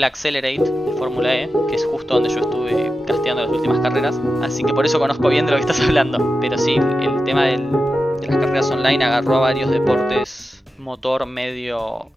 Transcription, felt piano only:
0.55 1.04 D#3 loud
0.55 1.05 D#4 medium
0.55 1.06 F#4 medium
0.60 1.07 A#4 loud
1.13 1.46 D#3 medium
1.13 1.47 D#4 medium
1.13 1.48 F#4 medium
1.18 1.49 A#4 medium
1.52 2.01 D#3 medium
1.52 2.02 D#4 medium
1.52 2.03 F#4 medium
1.57 2.04 A#4 medium
2.10 2.59 D#3 medium
2.10 2.60 D#4 medium
2.10 2.61 F#4 medium
2.15 2.62 A#4 loud
2.68 3.01 D#3 medium
2.68 3.02 D#4 medium
2.68 3.03 F#4 medium
2.73 3.04 C#5 medium
3.07 3.40 D#3 medium
3.07 3.41 D#4 medium
3.07 3.42 F#4 medium
3.12 3.43 A#4 medium
3.46 3.63 D#3 medium
3.46 3.64 D#4 medium
3.46 3.65 F#4 medium
3.51 3.65 A#4 medium
3.65 4.14 B2 medium
3.65 4.15 B3 medium
3.65 4.16 D#4 medium
3.70 4.17 F#4 loud
4.23 4.56 B2 medium
4.23 4.57 B3 medium
4.23 4.58 D#4 medium
4.28 4.59 F#4 medium
4.62 5.11 B2 medium
4.62 5.12 B3 medium
4.62 5.13 D#4 medium
4.67 5.13 G#4 medium
5.20 5.69 B2 loud
5.20 5.70 B3 medium
5.20 5.71 D#4 medium
5.25 5.71 F#4 loud
5.78 6.11 B2 medium
5.78 6.12 B3 medium
5.78 6.13 D#4 medium
5.83 6.13 F#4 medium
6.17 6.50 B2 medium
6.17 6.51 B3 medium
6.17 6.52 D#4 medium
6.22 6.52 F#4 medium
6.55 6.72 B2 medium
6.55 6.73 B3 medium
6.55 6.74 D#4 medium
6.60 6.75 F#4 medium
6.75 7.24 C#3 medium
6.75 7.25 C#4 medium
6.75 7.26 F#4 medium
6.80 7.27 G#4 loud
7.32 7.66 C#3 medium
7.32 7.66 C#4 medium
7.32 7.67 F#4 medium
7.37 7.68 B4 medium
7.71 8.21 C#3 medium
7.71 8.22 C#4 medium
7.71 8.22 F#4 medium
7.77 8.23 G#4 medium
8.29 8.78 C#3 medium
8.29 8.79 C#4 medium
8.29 8.80 F#4 medium
8.34 8.81 G#4 loud
8.87 9.21 C#3 medium
8.87 9.21 C#4 medium
8.87 9.22 F#4 medium
8.92 9.23 G#4 medium
9.26 9.59 C#3 medium
9.26 9.60 C#4 medium
9.26 9.61 F#4 medium
9.32 9.62 G#4 medium
9.64 9.82 C#3 medium
9.64 9.83 C#4 medium
9.64 9.84 F#4 medium
9.70 9.84 G#4 medium
9.84 10.24 G#3 medium
9.84 10.24 G#4 medium
9.84 10.24 B4 medium
9.89 10.24 D#5 loud

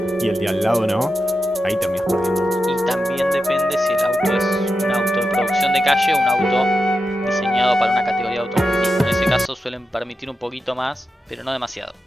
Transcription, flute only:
0.00 0.44 C#5 medium
0.48 1.03 C#5 medium
1.02 1.57 D#5 medium
1.56 2.09 C#5 medium
2.10 2.92 A#4 medium
2.91 3.18 C#5 medium
3.18 3.43 C#5 medium
3.45 3.70 D#5 medium
3.72 4.21 D#5 medium
4.20 4.28 F#5 medium
4.26 4.56 D5 loud
4.80 5.36 D5 medium
5.34 5.43 F#5 loud
5.42 5.51 D5 medium
5.49 5.90 F#5 loud
5.88 6.44 G5 loud
6.42 6.96 F#5 loud
7.23 7.42 D5 medium
7.44 7.52 G5 medium
7.50 8.31 F#5 loud
8.59 8.97 C#5 loud
9.00 9.45 C#5 loud

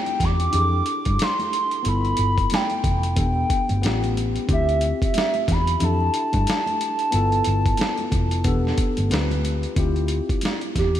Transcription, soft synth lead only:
0.00 0.26 G5 medium
0.24 1.24 D6 loud
1.23 1.87 C6 loud
1.89 2.56 B5 loud
2.54 3.18 G5 loud
3.19 4.13 G5 medium
4.53 5.00 E5 loud
5.04 5.53 E5 medium
5.52 5.85 B5 loud
5.84 9.12 A5 loud
10.79 10.99 G4 medium

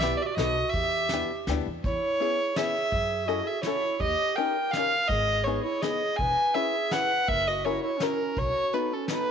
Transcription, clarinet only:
0.02 0.23 G4 medium
0.21 0.25 F#4 medium
0.21 0.30 G4 medium
0.29 0.37 F#4 medium
0.37 0.77 F#4 medium
0.75 1.48 G4 medium
1.86 2.56 E4 medium
2.55 3.27 G#4 medium
3.25 3.46 F#4 medium
3.44 3.61 G#4 medium
3.62 3.96 E4 medium
3.99 4.38 G4 medium
4.36 4.73 A#4 medium
4.73 5.13 A#4 medium
5.12 5.46 G#4 medium
5.46 5.64 G#4 medium
5.64 5.84 E4 medium
5.82 6.22 G#4 medium
6.21 6.59 B4 medium
6.57 6.96 G#4 medium
6.95 7.31 B4 medium
7.30 7.50 A#4 medium
7.48 7.67 F#4 medium
7.66 7.83 E4 medium
7.83 7.99 E4 medium
7.98 8.40 C#4 medium
8.39 8.77 F#4 medium
8.75 8.95 D#4 medium
8.93 9.10 C#4 medium
9.11 9.31 D#4 medium

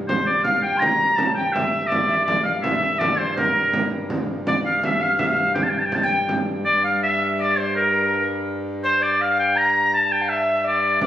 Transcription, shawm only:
0.08 0.25 C5 medium
0.26 0.43 D5 medium
0.43 0.61 F5 loud
0.62 0.81 G5 loud
0.79 1.18 A#5 loud
1.16 1.34 A5 loud
1.34 1.54 G5 medium
1.53 1.88 E5 medium
1.87 2.24 D5 medium
2.24 2.43 D5 medium
2.43 2.52 F5 medium
2.62 3.00 E5 medium
2.98 3.20 D5 medium
3.18 3.37 C5 medium
3.37 3.88 A#4 medium
4.47 4.55 D5 medium
4.65 4.86 F5 medium
4.85 5.04 E5 medium
5.03 5.21 F5 medium
5.19 5.30 E5 loud
5.29 5.53 F5 medium
5.54 5.64 G5 medium
5.62 5.71 A5 medium
5.69 5.80 G5 medium
5.78 5.87 A5 medium
5.85 5.96 G5 medium
5.94 6.05 A5 medium
6.04 6.29 G5 loud
6.65 6.82 D5 loud
6.85 7.01 F5 medium
7.03 7.33 E5 loud
7.33 7.42 E5 medium
7.41 7.59 D5 loud
7.58 7.75 C5 medium
7.75 8.26 A#4 medium
8.84 9.04 C5 loud
9.02 9.23 D5 loud
9.21 9.39 F5 loud
9.39 9.58 G5 loud
9.57 9.93 A#5 loud
9.94 10.13 A5 loud
10.11 10.30 G5 loud
10.29 10.65 E5 medium
10.66 11.00 D5 medium
11.02 11.06 D5 loud

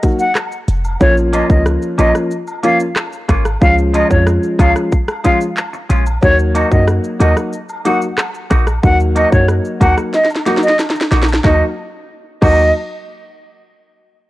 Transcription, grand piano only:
0.03 0.21 F#3 medium
0.03 0.21 A#3 medium
0.03 0.21 D#4 medium
0.03 0.21 F#4 medium
1.00 1.46 F3 medium
1.00 1.46 A#3 medium
1.00 1.46 C#4 medium
1.00 1.46 F4 loud
1.49 1.95 F3 medium
1.49 1.95 A#3 medium
1.49 1.95 C#4 medium
1.49 1.95 F4 medium
1.98 2.28 F3 medium
1.98 2.29 A#3 medium
1.98 2.29 C#4 medium
1.98 2.29 F4 medium
2.63 2.81 F3 medium
2.63 2.81 A#3 medium
2.63 2.82 C#4 medium
2.63 2.82 F4 medium
3.61 4.07 F3 loud
3.61 4.07 G#3 medium
3.61 4.07 C#4 medium
3.61 4.07 F4 loud
4.10 4.55 F3 medium
4.10 4.56 G#3 medium
4.10 4.56 C#4 medium
4.10 4.56 F4 medium
4.59 4.89 F3 medium
4.59 4.89 G#3 medium
4.59 4.90 C#4 medium
4.59 4.90 F4 medium
5.24 5.42 F3 medium
5.24 5.42 G#3 medium
5.24 5.42 C#4 medium
5.24 5.43 F4 medium
6.22 6.67 F#3 loud
6.22 6.67 A#3 medium
6.22 6.68 D#4 medium
6.22 6.68 F#4 loud
6.71 7.16 F#3 medium
6.71 7.16 A#3 medium
6.71 7.17 D#4 medium
6.71 7.17 F#4 medium
7.20 7.50 F#3 medium
7.20 7.50 A#3 medium
7.20 7.50 D#4 medium
7.20 7.51 F#4 medium
7.85 8.03 F#3 medium
7.85 8.03 A#3 medium
7.85 8.03 D#4 medium
7.85 8.03 F#4 medium
8.83 9.28 F#3 medium
8.83 9.28 A#3 medium
8.83 9.28 D#4 medium
8.83 9.29 F#4 loud
9.32 9.77 F#3 medium
9.32 9.77 A#3 medium
9.32 9.77 D#4 medium
9.32 9.77 F#4 medium
9.81 10.11 F#3 medium
9.81 10.11 A#3 medium
9.81 10.11 D#4 medium
9.81 10.11 F#4 medium
10.46 10.64 F#3 medium
10.46 10.64 A#3 medium
10.46 10.64 D#4 medium
10.46 10.64 F#4 medium
11.44 11.62 F#3 medium
11.44 11.62 A#3 medium
11.44 11.63 D#4 medium
11.44 11.63 F#4 loud
12.42 12.66 F#3 medium
12.42 12.66 A#3 medium
12.42 12.67 D#4 medium
12.42 12.67 F#4 loud

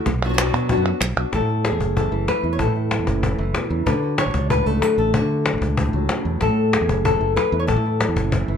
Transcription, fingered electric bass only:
0.06 0.50 B1 loud
0.54 0.75 B2 medium
0.77 0.92 F#2 medium
1.01 1.16 B1 medium
1.17 1.24 B1 medium
1.33 1.40 A1 medium
1.41 1.70 A2 medium
1.72 1.79 E2 medium
1.80 2.09 F#1 medium
2.12 2.27 F#1 medium
2.44 2.58 E2 medium
2.59 2.67 A1 medium
2.67 2.97 A2 medium
2.99 3.07 E2 medium
3.07 3.36 F#1 medium
3.38 3.53 F#1 medium
3.70 3.85 E2 medium
3.86 3.94 D2 medium
3.94 4.24 D3 medium
4.26 4.34 A1 medium
4.34 4.64 C#2 medium
4.66 4.81 C#2 medium
4.98 5.13 A1 medium
5.14 5.21 D2 medium
5.22 5.51 D3 medium
5.53 5.61 A1 medium
5.61 5.91 C#2 medium
5.93 6.08 C#2 medium
6.25 6.40 E2 medium
6.41 6.48 A1 medium
6.49 6.78 A2 medium
6.81 6.88 E2 medium
6.89 7.18 F#1 medium
7.21 7.35 F#1 medium
7.52 7.67 E2 medium
7.69 7.76 A1 medium
7.76 8.06 A2 medium
8.08 8.16 E2 medium
8.16 8.46 F#1 medium
8.48 8.57 F#1 medium

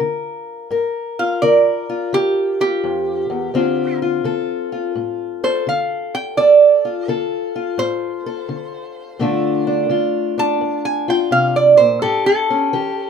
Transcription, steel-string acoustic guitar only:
0.00 0.66 D3 medium
0.00 0.73 F4 medium
0.00 0.69 A#4 medium
0.70 1.37 G2 medium
0.70 1.42 A#4 medium
1.19 1.89 F4 medium
1.42 2.08 D3 medium
1.42 3.52 A#4 medium
1.89 2.60 F4 medium
2.13 2.79 D3 medium
2.60 3.56 F4 medium
2.83 3.29 F2 medium
3.30 3.53 E2 medium
3.54 4.20 D2 medium
3.54 4.24 D3 medium
3.54 6.35 C4 medium
3.54 4.02 F4 medium
4.02 4.72 F4 medium
4.24 4.91 D3 medium
4.24 5.43 A4 medium
4.72 6.84 F4 medium
4.95 5.62 A2 medium
5.44 6.38 A4 medium
5.67 6.33 D3 medium
6.37 7.03 D2 medium
6.37 7.09 A4 medium
6.85 7.55 F4 medium
7.08 7.74 D3 medium
7.08 8.26 A4 medium
7.56 9.17 F4 medium
7.78 8.44 A2 medium
8.26 9.22 A4 medium
8.49 9.15 D3 medium
9.19 9.85 A#2 medium
9.19 9.88 D3 medium
9.19 12.06 A3 medium
9.19 9.66 D4 medium
9.19 9.89 F4 medium
9.67 10.36 D4 medium
9.89 10.56 D3 medium
9.89 11.07 F4 medium
10.38 11.99 D4 medium
10.61 11.27 F2 medium
11.08 11.99 F4 medium
11.31 11.78 C3 medium
11.79 12.02 A#2 medium
12.03 12.68 A2 medium
12.03 12.72 G4 medium
12.50 13.09 C#4 medium
12.73 13.09 E3 medium
12.73 13.09 G4 medium

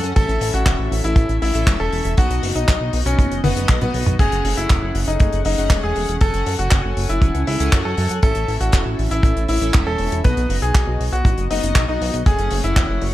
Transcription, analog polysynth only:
0.00 0.13 C#4 medium
0.00 0.13 A4 medium
0.00 0.13 F#5 loud
0.00 0.13 G#5 medium
0.16 1.52 C#4 medium
0.16 1.52 E4 medium
0.16 1.52 A4 medium
0.16 1.52 E5 medium
1.55 2.15 C#4 medium
1.55 2.15 E4 medium
1.55 2.15 A4 medium
1.55 2.15 E5 loud
2.18 3.41 B3 medium
2.18 3.41 D#4 medium
2.18 3.41 F#4 medium
2.18 3.41 D#5 medium
3.44 3.79 B3 loud
3.44 3.79 D#4 medium
3.44 3.79 F#4 medium
3.44 3.79 D#5 loud
3.82 4.16 B3 medium
3.82 4.16 D#4 medium
3.82 4.16 F#4 medium
3.82 4.16 D#5 medium
4.19 5.55 A3 medium
4.19 5.55 C#4 medium
4.19 5.55 G#4 medium
4.19 5.55 F#5 medium
5.58 6.18 A3 medium
5.58 6.18 C#4 medium
5.58 6.18 G#4 medium
5.58 6.18 F#5 loud
6.21 7.57 C#4 medium
6.21 7.57 A4 medium
6.21 7.57 F#5 medium
6.21 7.57 G#5 medium
7.60 8.20 C#4 medium
7.60 8.20 A4 medium
7.60 8.20 F#5 loud
7.60 8.20 G#5 medium
8.23 9.58 C#4 medium
8.23 9.58 E4 medium
8.23 9.58 A4 medium
8.23 9.58 E5 medium
9.61 10.21 C#4 medium
9.61 10.21 E4 medium
9.61 10.21 A4 medium
9.61 10.21 E5 loud
10.25 11.48 B3 medium
10.25 11.48 D#4 medium
10.25 11.48 F#4 medium
10.25 11.48 D#5 medium
11.51 11.85 B3 loud
11.51 11.85 D#4 medium
11.51 11.85 F#4 medium
11.51 11.85 D#5 loud
11.88 12.23 B3 medium
11.88 12.23 D#4 medium
11.88 12.23 F#4 medium
11.88 12.23 D#5 medium
12.26 13.13 A3 medium
12.26 13.13 C#4 medium
12.26 13.13 G#4 medium
12.26 13.13 F#5 medium

